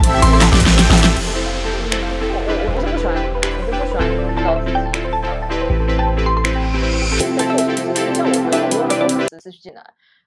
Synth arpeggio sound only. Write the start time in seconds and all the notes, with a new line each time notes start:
0.03 C5
0.14 G5
0.22 C5
0.33 A4
0.41 G4
0.52 A4
0.60 E5
0.71 C5
0.79 G4
0.90 E5
0.98 G4
1.08 A4
1.17 G4
1.27 A4
1.36 C5
1.46 F5
1.54 C5
1.65 A4
1.73 G4
1.84 A4
1.92 C5
2.03 F5
2.11 C5
2.21 A4
2.30 G4
2.40 A4
2.49 C5
2.59 F5
2.68 C5
2.78 B4
2.87 G4
2.97 B4
3.05 C5
3.16 G5
3.24 C5
3.35 B4
3.43 G4
3.54 B4
3.62 C5
3.73 G5
3.81 C5
3.91 B4
4.00 A4
4.10 C5
4.18 D5
4.29 A5
4.37 D5
4.48 C5
4.56 A4
4.67 C5
4.75 D5
4.86 A5
4.94 D5
5.05 C5
5.13 A4
5.24 C5
5.32 D5
5.42 A5
5.51 D5
5.61 C5
5.69 G4
5.80 A4
5.88 C5
5.99 G5
6.07 C5
6.18 A4
6.26 G4
6.37 A4
6.45 C5
6.55 G5
6.64 G5
6.74 G4
6.83 C5
6.93 C5
7.02 G4
7.12 A4